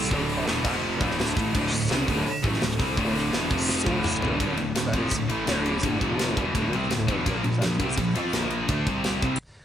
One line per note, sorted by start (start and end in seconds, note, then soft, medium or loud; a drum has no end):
0.00 0.10 C2 medium
0.00 4.36 F3 medium
0.00 0.10 G3 medium
0.00 0.11 C4 loud
0.00 0.63 D4 medium
0.00 0.63 A4 medium
0.10 0.44 D1 medium
0.10 0.45 D2 loud
0.10 0.46 A2 loud
0.10 0.46 D3 loud
0.10 kick loud
0.10 open hi-hat medium
0.29 open hi-hat medium
0.46 0.64 E1 loud
0.46 0.64 E2 loud
0.46 0.64 B2 loud
0.46 0.64 E3 medium
0.46 snare loud
0.46 open hi-hat medium
0.64 0.98 F1 medium
0.64 1.00 F2 medium
0.64 1.00 C3 loud
0.64 1.01 F3 loud
0.64 kick loud
0.64 crash loud
1.00 1.34 D1 loud
1.00 1.35 D2 medium
1.00 1.35 A2 loud
1.00 1.36 D3 loud
1.00 3.49 D4 medium
1.00 3.49 A4 medium
1.00 kick loud
1.00 open hi-hat medium
1.11 snare soft
1.19 snare loud
1.19 open hi-hat medium
1.36 1.53 A1 medium
1.36 1.53 A2 medium
1.36 1.54 E3 loud
1.36 1.54 A3 medium
1.36 kick loud
1.36 open hi-hat medium
1.54 1.71 D1 medium
1.54 1.71 D2 loud
1.54 1.71 A2 loud
1.54 1.72 D3 loud
1.54 kick loud
1.54 crash loud
1.72 1.89 D1 medium
1.72 1.86 D2 medium
1.72 1.86 A2 medium
1.72 open hi-hat medium
1.89 2.07 C2 loud
1.89 2.07 C3 medium
1.89 2.07 G3 loud
1.89 2.07 C4 loud
1.89 snare loud
1.89 open hi-hat medium
2.07 2.24 D1 medium
2.07 2.24 D2 medium
2.07 2.25 A2 loud
2.07 2.25 D3 loud
2.07 kick loud
2.07 open hi-hat medium
2.25 muted distorted electric guitar stroke medium
2.25 muted picked electric bass stroke soft
2.25 open hi-hat medium
2.43 2.60 A1 loud
2.43 2.60 A2 medium
2.43 2.61 E3 medium
2.43 2.61 A3 loud
2.43 kick loud
2.43 open hi-hat medium
2.54 snare soft
2.61 2.78 D1 medium
2.61 2.75 D2 medium
2.61 2.76 A2 medium
2.61 snare loud
2.61 open hi-hat medium
2.79 2.96 C2 medium
2.79 2.96 C3 loud
2.79 2.96 G3 loud
2.79 2.97 C4 loud
2.79 kick loud
2.79 snare soft
2.79 open hi-hat medium
2.97 3.30 D1 medium
2.97 3.32 D2 medium
2.97 3.32 A2 loud
2.97 3.33 D3 loud
2.97 kick loud
2.97 open hi-hat medium
3.15 open hi-hat medium
3.32 3.49 E1 medium
3.32 3.49 E2 medium
3.32 3.50 B2 medium
3.32 3.50 E3 medium
3.32 snare loud
3.32 open hi-hat medium
3.49 3.84 F1 loud
3.49 3.85 F2 medium
3.49 3.85 C3 medium
3.49 3.86 F3 loud
3.49 kick loud
3.49 open hi-hat medium
3.69 snare medium
3.86 4.20 D1 loud
3.86 4.21 D2 medium
3.86 4.22 A2 loud
3.86 4.22 D3 loud
3.86 kick loud
4.04 mid tom loud
4.22 4.38 E1 medium
4.22 4.39 E2 medium
4.22 4.39 B2 medium
4.22 4.40 E3 loud
4.22 floor tom loud
4.39 4.57 D1 medium
4.39 4.56 D2 medium
4.39 4.57 A2 medium
4.39 4.57 D3 loud
4.39 kick loud
4.39 ride medium
4.57 4.74 D1 medium
4.57 4.72 D2 medium
4.57 4.72 A2 medium
4.57 ride medium
4.75 4.92 D1 medium
4.75 4.90 D2 medium
4.75 4.90 A2 medium
4.75 snare loud
4.75 ride loud
4.93 5.10 F1 medium
4.93 5.10 F2 loud
4.93 5.11 C3 medium
4.93 5.11 F3 loud
4.93 kick medium
4.93 ride medium
5.11 5.28 D1 medium
5.11 5.26 D2 medium
5.11 5.26 A2 medium
5.11 kick medium
5.11 ride medium
5.29 5.46 A1 loud
5.29 5.46 A2 medium
5.29 5.47 E3 medium
5.29 5.47 A3 loud
5.29 ride medium
5.46 5.80 D1 medium
5.46 5.82 D2 medium
5.46 5.83 A2 medium
5.46 5.82 D3 medium
5.46 snare loud
5.46 ride loud
5.66 ride medium
5.83 6.00 G1 medium
5.83 6.00 G2 loud
5.83 6.00 D3 loud
5.83 6.01 G3 medium
5.83 kick loud
5.83 ride medium
6.01 6.34 F1 medium
6.01 6.36 F2 medium
6.01 6.36 C3 medium
6.01 6.37 F3 loud
6.01 kick medium
6.01 ride medium
6.19 snare loud
6.19 ride loud
6.37 6.53 E1 medium
6.37 6.53 E2 medium
6.37 6.54 B2 medium
6.37 6.55 E3 loud
6.37 kick loud
6.37 ride medium
6.54 6.71 D1 medium
6.54 6.71 D2 loud
6.54 6.72 A2 loud
6.54 6.72 D3 loud
6.54 kick loud
6.54 ride medium
6.72 6.89 C2 loud
6.72 6.89 C3 medium
6.72 6.90 G3 loud
6.72 6.90 C4 medium
6.72 ride medium
6.90 7.07 D1 medium
6.90 7.04 D2 medium
6.90 7.04 A2 medium
6.90 snare loud
6.90 ride medium
7.07 7.25 E1 medium
7.07 7.25 E2 medium
7.07 7.25 B2 medium
7.07 7.26 E3 medium
7.07 kick loud
7.07 ride medium
7.25 7.43 A#1 medium
7.25 7.42 A#2 loud
7.25 7.43 F3 loud
7.25 7.43 A#3 medium
7.25 kick loud
7.25 ride loud
7.43 7.61 A#1 medium
7.43 7.58 A#2 medium
7.43 7.58 F3 medium
7.43 ride medium
7.61 7.78 A#1 medium
7.61 7.76 A#2 medium
7.61 7.76 F3 medium
7.61 snare loud
7.61 ride medium
7.79 7.96 C2 medium
7.79 7.96 C3 medium
7.79 7.97 G3 medium
7.79 7.97 C4 loud
7.79 kick medium
7.79 ride medium
7.97 8.14 A#1 medium
7.97 8.11 A#2 medium
7.97 8.12 F3 medium
7.97 kick medium
7.97 ride medium
8.15 8.32 F2 loud
8.15 8.32 F3 medium
8.15 8.32 C4 loud
8.15 8.33 F4 loud
8.15 ride medium
8.33 8.66 A#1 loud
8.33 8.68 A#2 medium
8.33 8.68 F3 medium
8.33 8.68 A#3 medium
8.33 snare loud
8.33 ride loud
8.50 ride medium
8.68 8.85 D2 medium
8.68 8.86 D3 loud
8.68 8.86 A3 medium
8.68 8.86 D4 loud
8.68 kick loud
8.68 ride medium
8.86 9.20 C2 medium
8.86 9.21 C3 medium
8.86 9.22 G3 medium
8.86 9.22 C4 medium
8.86 kick medium
8.86 ride medium
9.04 snare loud
9.04 ride medium
9.22 9.39 C2 medium
9.22 9.39 C3 loud
9.22 9.39 G3 medium
9.22 9.39 C4 medium
9.22 kick loud
9.22 ride medium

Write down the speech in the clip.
so called backgrounds to each single image, or source domains, that is, areas in the world, the lived world, where these ideas have come from.